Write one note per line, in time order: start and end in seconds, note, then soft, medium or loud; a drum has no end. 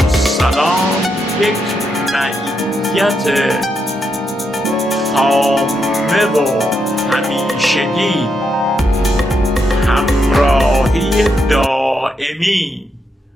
0.00 0.13 C#2 loud
0.00 0.49 C#3 medium
0.00 0.49 F3 medium
0.00 0.50 G#3 medium
0.00 0.51 C#4 medium
0.00 0.49 D#4 medium
0.00 0.54 D#4 medium
0.00 0.53 F4 medium
0.00 0.26 A#4 medium
0.00 0.40 C5 loud
0.00 0.49 C5 medium
0.00 0.26 C#5 medium
0.00 0.24 D#5 medium
0.00 0.53 F5 medium
0.00 kick medium
0.00 snare medium
0.00 low woodblock medium
0.00 shaker medium
0.14 0.25 C2 loud
0.14 snare medium
0.14 shaker medium
0.26 0.40 A#4 medium
0.26 0.39 C#5 medium
0.26 snare loud
0.26 open hi-hat medium
0.26 shaker medium
0.40 0.50 C#2 loud
0.40 0.50 G#4 medium
0.40 0.65 C5 medium
0.40 snare loud
0.40 high agogo medium
0.40 shaker medium
0.50 2.56 A#2 medium
0.50 2.56 F#3 medium
0.50 2.54 G#3 medium
0.50 2.54 C#4 medium
0.50 2.56 F#4 medium
0.50 2.55 F#4 medium
0.50 2.54 G#4 medium
0.50 2.56 G#4 medium
0.50 2.55 A#4 medium
0.50 1.05 F5 medium
0.50 downlifter medium
0.50 high agogo medium
0.50 shaker medium
0.66 shaker soft
0.77 high agogo medium
0.77 shaker medium
0.92 shaker medium
1.03 2.03 F#5 medium
1.03 high agogo medium
1.03 shaker medium
1.17 shaker soft
1.29 shaker medium
1.43 high agogo medium
1.43 shaker soft
1.55 shaker medium
1.69 high agogo medium
1.69 shaker soft
1.81 shaker medium
1.95 high agogo medium
1.95 shaker soft
2.07 3.67 G#5 loud
2.07 shaker medium
2.21 shaker medium
2.33 shaker medium
2.47 high agogo medium
2.47 shaker medium
2.58 4.63 C3 medium
2.58 4.62 G3 medium
2.58 4.61 G#3 medium
2.58 4.63 A#3 medium
2.58 4.61 C4 medium
2.58 4.63 D#4 medium
2.58 4.61 D#4 medium
2.58 4.63 A#4 medium
2.58 4.62 A#4 medium
2.58 high agogo medium
2.58 shaker medium
2.73 shaker soft
2.84 high agogo medium
2.84 shaker loud
2.99 shaker medium
3.10 high agogo medium
3.10 shaker medium
3.24 shaker soft
3.36 shaker medium
3.50 high agogo medium
3.50 shaker soft
3.62 4.36 G5 medium
3.62 shaker medium
3.76 high agogo medium
3.76 shaker soft
3.88 shaker loud
4.02 high agogo medium
4.02 shaker soft
4.14 shaker medium
4.28 shaker medium
4.40 shaker medium
4.54 high agogo medium
4.54 shaker medium
4.64 6.70 D3 medium
4.64 6.70 F#3 medium
4.64 6.68 A3 medium
4.64 6.68 D4 medium
4.64 6.68 E4 medium
4.64 6.70 E4 medium
4.64 6.69 F#4 medium
4.64 4.73 C5 medium
4.64 6.70 C#5 medium
4.64 high agogo medium
4.64 shaker medium
4.73 6.20 C#5 medium
4.79 shaker soft
4.91 high agogo medium
4.91 shaker loud
5.05 shaker medium
5.17 high agogo medium
5.17 shaker medium
5.31 shaker soft
5.43 shaker medium
5.57 high agogo medium
5.57 shaker soft
5.69 shaker medium
5.83 high agogo medium
5.83 shaker soft
5.94 shaker loud
6.09 high agogo medium
6.09 shaker soft
6.21 6.34 A4 medium
6.21 6.34 C#5 medium
6.21 shaker medium
6.35 6.46 B4 medium
6.35 6.46 D5 medium
6.35 shaker medium
6.46 6.60 C#5 medium
6.46 6.60 E5 medium
6.46 shaker medium
6.60 6.86 D5 medium
6.60 6.85 F#5 medium
6.60 high agogo medium
6.60 shaker medium
6.71 8.77 C#3 medium
6.71 8.77 F3 medium
6.71 8.75 G#3 medium
6.71 8.75 C#4 medium
6.71 8.77 D#4 medium
6.71 8.75 D#4 medium
6.71 8.75 F4 medium
6.71 8.77 C5 medium
6.71 8.76 C5 medium
6.71 high agogo medium
6.71 shaker medium
6.86 shaker soft
6.98 high agogo medium
6.98 shaker loud
7.12 cross-stick loud
7.12 shaker medium
7.24 high agogo medium
7.24 low woodblock medium
7.24 shaker medium
7.38 shaker soft
7.50 cross-stick loud
7.50 shaker medium
7.64 cross-stick loud
7.64 high agogo medium
7.64 shaker soft
8.42 8.53 D#5 medium
8.42 8.53 G5 medium
8.53 8.67 G5 medium
8.53 8.67 A#5 medium
8.68 8.92 F5 medium
8.68 8.92 G#5 medium
8.79 9.16 F#1 loud
8.79 10.84 F#3 medium
8.79 9.10 G#3 medium
8.79 10.84 G#3 medium
8.79 10.84 A#3 medium
8.79 9.11 C#4 medium
8.79 9.11 F4 medium
8.79 9.11 F#4 medium
8.79 10.84 G#4 medium
8.79 9.11 A#4 medium
8.79 kick loud
8.79 impact medium
8.79 high agogo medium
8.79 shaker medium
8.93 shaker soft
9.05 open hi-hat medium
9.05 high agogo medium
9.05 shaker loud
9.19 9.53 F#1 medium
9.19 9.59 G#3 medium
9.19 9.60 C#4 medium
9.19 9.60 F4 medium
9.19 9.60 F#4 medium
9.19 9.60 C#5 medium
9.19 cross-stick loud
9.19 shaker medium
9.31 kick medium
9.31 high agogo medium
9.31 low woodblock medium
9.31 shaker medium
9.45 shaker medium
9.56 10.04 F#1 loud
9.56 cross-stick loud
9.56 open hi-hat medium
9.56 shaker medium
9.71 10.53 G#3 medium
9.71 10.53 C#4 medium
9.71 10.53 F4 medium
9.71 10.53 F#4 medium
9.71 10.54 C#5 medium
9.71 cross-stick loud
9.71 high agogo medium
9.71 shaker medium
9.83 kick loud
9.83 shaker medium
9.97 high agogo medium
9.97 shaker soft
10.08 10.32 G#1 medium
10.08 cross-stick medium
10.08 open hi-hat medium
10.08 shaker loud
10.23 high agogo medium
10.23 shaker medium
10.34 kick medium
10.34 clap medium
10.34 low woodblock medium
10.34 shaker medium
10.48 10.59 F#1 medium
10.48 shaker medium
10.60 10.84 F#1 loud
10.60 cross-stick medium
10.60 open hi-hat medium
10.60 shaker medium
10.74 high agogo medium
10.74 shaker medium
10.86 11.23 G#1 loud
10.86 11.68 C3 medium
10.86 11.17 G#3 medium
10.86 11.68 G#3 medium
10.86 11.68 A#3 medium
10.86 11.18 C4 medium
10.86 11.18 D#4 medium
10.86 11.68 G4 medium
10.86 11.18 G4 medium
10.86 11.18 A#4 medium
10.86 kick loud
10.86 high agogo medium
10.86 shaker medium
11.00 shaker soft
11.12 open hi-hat medium
11.12 high agogo medium
11.12 shaker loud
11.26 11.60 G#1 loud
11.26 11.66 G#3 medium
11.26 11.66 C4 medium
11.26 11.67 D#4 medium
11.26 11.67 G4 medium
11.26 11.67 A#4 loud
11.26 cross-stick loud
11.26 shaker medium
11.38 kick medium
11.38 high agogo medium
11.38 low woodblock medium
11.38 shaker medium
11.52 shaker soft
11.64 11.68 G#1 loud
11.64 open hi-hat soft
11.64 shaker medium